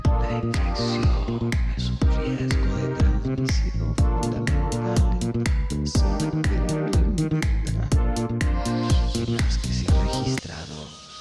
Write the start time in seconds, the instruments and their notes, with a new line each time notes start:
0.05 fretless electric bass A#1, analog polysynth A#3 D4 F4 A4, kick
0.30 fretless electric bass A#2
0.43 fretless electric bass A#2
0.54 fretless electric bass F2, analog polysynth A#3 D4 F4 G4, finger snap, kick
0.79 fretless electric bass A#2
1.03 fretless electric bass A#1, kick
1.28 fretless electric bass A#2
1.41 fretless electric bass A#2
1.52 fretless electric bass A#1, finger snap, kick
1.77 fretless electric bass B1
2.01 fretless electric bass C2, analog polysynth C4 D#4 G4 A#4, kick
2.26 fretless electric bass C3
2.39 fretless electric bass C3
2.51 fretless electric bass G1, analog polysynth C4 D#4 G4 A#4, finger snap, kick
2.75 fretless electric bass C3
3.00 fretless electric bass C2, kick
3.25 fretless electric bass C3
3.38 fretless electric bass C3
3.49 fretless electric bass G#1, finger snap, kick
3.74 fretless electric bass A1
3.98 fretless electric bass A#1, analog polysynth A#3 D4 F4 A4, kick, closed hi-hat
4.23 fretless electric bass A#2, closed hi-hat
4.36 fretless electric bass A#2
4.47 fretless electric bass F2, analog polysynth A#3 D4 F4 A4, finger snap, kick, closed hi-hat
4.72 fretless electric bass A#2, closed hi-hat
4.96 fretless electric bass A#1, kick, closed hi-hat
5.21 fretless electric bass A#2, closed hi-hat
5.34 fretless electric bass A#2
5.46 fretless electric bass C#2, finger snap, kick, closed hi-hat
5.70 fretless electric bass D2, closed hi-hat
5.95 fretless electric bass D#2, analog polysynth A#3 D4 D#4 G4, kick, closed hi-hat
6.20 fretless electric bass D#3, closed hi-hat
6.33 fretless electric bass D#3
6.44 fretless electric bass A#1, analog polysynth A#3 D4 D#4 G4, finger snap, kick, closed hi-hat
6.69 fretless electric bass D#3, closed hi-hat
6.93 fretless electric bass D#2, kick, closed hi-hat
7.18 fretless electric bass D#3, closed hi-hat
7.31 fretless electric bass D#3
7.42 fretless electric bass G#1, finger snap, kick, closed hi-hat
7.67 fretless electric bass A1, closed hi-hat
7.91 fretless electric bass A#1, analog polysynth A#3 D4 F4 A4, kick, closed hi-hat
8.16 fretless electric bass A#2, closed hi-hat
8.29 fretless electric bass A#2
8.41 fretless electric bass F2, analog polysynth A#3 D4 F4 C5, finger snap, kick, closed hi-hat
8.65 fretless electric bass A#2, closed hi-hat
8.90 fretless electric bass A#1, kick, closed hi-hat
9.15 fretless electric bass A#2, closed hi-hat
9.28 fretless electric bass A#2
9.39 fretless electric bass A#1, finger snap, kick, closed hi-hat
9.64 fretless electric bass B1, closed hi-hat
9.88 fretless electric bass C2, analog polysynth C4 D#4 G4 A#4, kick, closed hi-hat
10.13 fretless electric bass C3, closed hi-hat
10.26 fretless electric bass C3